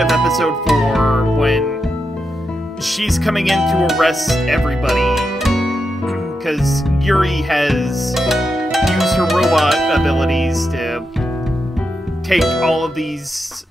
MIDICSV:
0, 0, Header, 1, 5, 480
1, 0, Start_track
1, 0, Key_signature, 0, "minor"
1, 0, Tempo, 587084
1, 543, Time_signature, 4, 2, 24, 8
1, 1509, Tempo, 621762
1, 2468, Key_signature, 1, "minor"
1, 2469, Tempo, 593472
1, 3909, Tempo, 566572
1, 8229, Tempo, 600601
1, 10871, End_track
2, 0, Start_track
2, 0, Title_t, "Mandolin"
2, 0, Program_c, 0, 25
2, 76, Note_on_c, 0, 83, 105
2, 560, Note_off_c, 0, 83, 0
2, 564, Note_on_c, 0, 81, 98
2, 1972, Note_off_c, 0, 81, 0
2, 2791, Note_on_c, 0, 79, 89
2, 3116, Note_off_c, 0, 79, 0
2, 3119, Note_on_c, 0, 78, 89
2, 3444, Note_on_c, 0, 76, 93
2, 3445, Note_off_c, 0, 78, 0
2, 3881, Note_off_c, 0, 76, 0
2, 3926, Note_on_c, 0, 71, 84
2, 4155, Note_off_c, 0, 71, 0
2, 4166, Note_on_c, 0, 71, 85
2, 4352, Note_off_c, 0, 71, 0
2, 4365, Note_on_c, 0, 75, 63
2, 4399, Note_off_c, 0, 75, 0
2, 4403, Note_on_c, 0, 73, 91
2, 5796, Note_off_c, 0, 73, 0
2, 6700, Note_on_c, 0, 76, 94
2, 6803, Note_off_c, 0, 76, 0
2, 6823, Note_on_c, 0, 78, 113
2, 7140, Note_off_c, 0, 78, 0
2, 7188, Note_on_c, 0, 79, 96
2, 7289, Note_off_c, 0, 79, 0
2, 7299, Note_on_c, 0, 78, 109
2, 7405, Note_off_c, 0, 78, 0
2, 7411, Note_on_c, 0, 76, 88
2, 7645, Note_off_c, 0, 76, 0
2, 7661, Note_on_c, 0, 75, 85
2, 7766, Note_off_c, 0, 75, 0
2, 7774, Note_on_c, 0, 76, 87
2, 7883, Note_off_c, 0, 76, 0
2, 7899, Note_on_c, 0, 78, 91
2, 7942, Note_off_c, 0, 78, 0
2, 8014, Note_on_c, 0, 79, 94
2, 9894, Note_off_c, 0, 79, 0
2, 10182, Note_on_c, 0, 76, 82
2, 10396, Note_off_c, 0, 76, 0
2, 10871, End_track
3, 0, Start_track
3, 0, Title_t, "Nylon-string guitar"
3, 0, Program_c, 1, 24
3, 0, Note_on_c, 1, 52, 70
3, 70, Note_on_c, 1, 59, 62
3, 298, Note_off_c, 1, 59, 0
3, 312, Note_on_c, 1, 68, 65
3, 508, Note_off_c, 1, 52, 0
3, 540, Note_off_c, 1, 68, 0
3, 542, Note_on_c, 1, 57, 74
3, 787, Note_on_c, 1, 64, 55
3, 1015, Note_off_c, 1, 64, 0
3, 1028, Note_on_c, 1, 69, 53
3, 1257, Note_off_c, 1, 69, 0
3, 1273, Note_on_c, 1, 72, 51
3, 1508, Note_off_c, 1, 72, 0
3, 1514, Note_on_c, 1, 76, 58
3, 1744, Note_off_c, 1, 76, 0
3, 1757, Note_on_c, 1, 72, 53
3, 1990, Note_off_c, 1, 72, 0
3, 2002, Note_on_c, 1, 64, 45
3, 2233, Note_off_c, 1, 64, 0
3, 2251, Note_on_c, 1, 72, 50
3, 2437, Note_off_c, 1, 57, 0
3, 2469, Note_off_c, 1, 72, 0
3, 2472, Note_on_c, 1, 52, 58
3, 2939, Note_off_c, 1, 52, 0
3, 2955, Note_on_c, 1, 52, 49
3, 2958, Note_on_c, 1, 66, 40
3, 2959, Note_on_c, 1, 67, 46
3, 3339, Note_off_c, 1, 52, 0
3, 3340, Note_off_c, 1, 66, 0
3, 3342, Note_off_c, 1, 67, 0
3, 3434, Note_on_c, 1, 47, 63
3, 3894, Note_off_c, 1, 47, 0
3, 3908, Note_on_c, 1, 66, 45
3, 3914, Note_on_c, 1, 64, 49
3, 3915, Note_on_c, 1, 67, 55
3, 4301, Note_off_c, 1, 66, 0
3, 4302, Note_off_c, 1, 64, 0
3, 4304, Note_off_c, 1, 67, 0
3, 4411, Note_on_c, 1, 54, 70
3, 4869, Note_off_c, 1, 54, 0
3, 4883, Note_on_c, 1, 64, 51
3, 4890, Note_on_c, 1, 66, 47
3, 4894, Note_on_c, 1, 70, 52
3, 5261, Note_off_c, 1, 64, 0
3, 5266, Note_off_c, 1, 66, 0
3, 5267, Note_off_c, 1, 70, 0
3, 5369, Note_on_c, 1, 49, 75
3, 5821, Note_off_c, 1, 49, 0
3, 5834, Note_on_c, 1, 64, 54
3, 5834, Note_on_c, 1, 66, 51
3, 5838, Note_on_c, 1, 70, 55
3, 6211, Note_off_c, 1, 64, 0
3, 6211, Note_off_c, 1, 66, 0
3, 6214, Note_off_c, 1, 70, 0
3, 6301, Note_on_c, 1, 59, 71
3, 6766, Note_off_c, 1, 59, 0
3, 6780, Note_on_c, 1, 71, 49
3, 6783, Note_on_c, 1, 66, 52
3, 6786, Note_on_c, 1, 75, 59
3, 7166, Note_off_c, 1, 71, 0
3, 7169, Note_off_c, 1, 66, 0
3, 7169, Note_off_c, 1, 75, 0
3, 7260, Note_on_c, 1, 54, 76
3, 7729, Note_off_c, 1, 54, 0
3, 7748, Note_on_c, 1, 66, 51
3, 7748, Note_on_c, 1, 71, 47
3, 7751, Note_on_c, 1, 75, 59
3, 8134, Note_off_c, 1, 71, 0
3, 8135, Note_off_c, 1, 66, 0
3, 8135, Note_off_c, 1, 75, 0
3, 8238, Note_on_c, 1, 52, 64
3, 8692, Note_off_c, 1, 52, 0
3, 8694, Note_on_c, 1, 64, 47
3, 8704, Note_on_c, 1, 67, 51
3, 9083, Note_off_c, 1, 64, 0
3, 9089, Note_off_c, 1, 67, 0
3, 9192, Note_on_c, 1, 47, 68
3, 9659, Note_off_c, 1, 47, 0
3, 9672, Note_on_c, 1, 66, 40
3, 9673, Note_on_c, 1, 64, 43
3, 9678, Note_on_c, 1, 67, 49
3, 10061, Note_off_c, 1, 64, 0
3, 10062, Note_off_c, 1, 66, 0
3, 10065, Note_off_c, 1, 67, 0
3, 10152, Note_on_c, 1, 40, 54
3, 10156, Note_on_c, 1, 47, 48
3, 10160, Note_on_c, 1, 52, 48
3, 10165, Note_on_c, 1, 55, 52
3, 10169, Note_on_c, 1, 66, 51
3, 10169, Note_on_c, 1, 71, 58
3, 10379, Note_off_c, 1, 40, 0
3, 10382, Note_off_c, 1, 47, 0
3, 10384, Note_off_c, 1, 52, 0
3, 10386, Note_off_c, 1, 55, 0
3, 10388, Note_off_c, 1, 66, 0
3, 10389, Note_off_c, 1, 71, 0
3, 10871, End_track
4, 0, Start_track
4, 0, Title_t, "Twelve-string acoustic guitar"
4, 0, Program_c, 2, 25
4, 77, Note_on_c, 2, 68, 96
4, 515, Note_off_c, 2, 68, 0
4, 560, Note_on_c, 2, 64, 82
4, 1971, Note_off_c, 2, 64, 0
4, 2793, Note_on_c, 2, 64, 77
4, 3093, Note_off_c, 2, 64, 0
4, 3121, Note_on_c, 2, 63, 80
4, 3415, Note_off_c, 2, 63, 0
4, 3442, Note_on_c, 2, 59, 83
4, 3880, Note_off_c, 2, 59, 0
4, 3909, Note_on_c, 2, 55, 76
4, 4138, Note_off_c, 2, 55, 0
4, 4147, Note_on_c, 2, 55, 69
4, 4324, Note_off_c, 2, 55, 0
4, 4347, Note_on_c, 2, 59, 50
4, 4394, Note_on_c, 2, 58, 70
4, 4397, Note_off_c, 2, 59, 0
4, 5792, Note_off_c, 2, 58, 0
4, 6680, Note_on_c, 2, 60, 72
4, 6783, Note_off_c, 2, 60, 0
4, 6802, Note_on_c, 2, 63, 97
4, 7129, Note_off_c, 2, 63, 0
4, 7158, Note_on_c, 2, 64, 88
4, 7263, Note_off_c, 2, 64, 0
4, 7272, Note_on_c, 2, 63, 92
4, 7380, Note_off_c, 2, 63, 0
4, 7387, Note_on_c, 2, 60, 69
4, 7610, Note_off_c, 2, 60, 0
4, 7634, Note_on_c, 2, 59, 66
4, 7741, Note_off_c, 2, 59, 0
4, 7756, Note_on_c, 2, 59, 77
4, 7863, Note_off_c, 2, 59, 0
4, 7872, Note_on_c, 2, 63, 71
4, 7914, Note_off_c, 2, 63, 0
4, 7987, Note_on_c, 2, 64, 76
4, 9882, Note_off_c, 2, 64, 0
4, 10158, Note_on_c, 2, 59, 67
4, 10383, Note_off_c, 2, 59, 0
4, 10871, End_track
5, 0, Start_track
5, 0, Title_t, "Upright bass"
5, 0, Program_c, 3, 32
5, 0, Note_on_c, 3, 35, 103
5, 210, Note_off_c, 3, 35, 0
5, 543, Note_on_c, 3, 33, 105
5, 699, Note_off_c, 3, 33, 0
5, 777, Note_on_c, 3, 33, 102
5, 1250, Note_off_c, 3, 33, 0
5, 1500, Note_on_c, 3, 40, 82
5, 2127, Note_off_c, 3, 40, 0
5, 2464, Note_on_c, 3, 40, 104
5, 3093, Note_off_c, 3, 40, 0
5, 3429, Note_on_c, 3, 35, 83
5, 3585, Note_off_c, 3, 35, 0
5, 3671, Note_on_c, 3, 35, 90
5, 4140, Note_off_c, 3, 35, 0
5, 4402, Note_on_c, 3, 42, 110
5, 5021, Note_off_c, 3, 42, 0
5, 5358, Note_on_c, 3, 37, 91
5, 5510, Note_off_c, 3, 37, 0
5, 5591, Note_on_c, 3, 37, 86
5, 6053, Note_off_c, 3, 37, 0
5, 6304, Note_on_c, 3, 35, 118
5, 6928, Note_off_c, 3, 35, 0
5, 7258, Note_on_c, 3, 42, 99
5, 7417, Note_off_c, 3, 42, 0
5, 7507, Note_on_c, 3, 42, 91
5, 7977, Note_off_c, 3, 42, 0
5, 8227, Note_on_c, 3, 40, 103
5, 8848, Note_off_c, 3, 40, 0
5, 9181, Note_on_c, 3, 35, 89
5, 9339, Note_off_c, 3, 35, 0
5, 9423, Note_on_c, 3, 35, 76
5, 9582, Note_off_c, 3, 35, 0
5, 9665, Note_on_c, 3, 42, 72
5, 9887, Note_off_c, 3, 42, 0
5, 9910, Note_on_c, 3, 40, 62
5, 10132, Note_off_c, 3, 40, 0
5, 10159, Note_on_c, 3, 40, 88
5, 10383, Note_off_c, 3, 40, 0
5, 10871, End_track
0, 0, End_of_file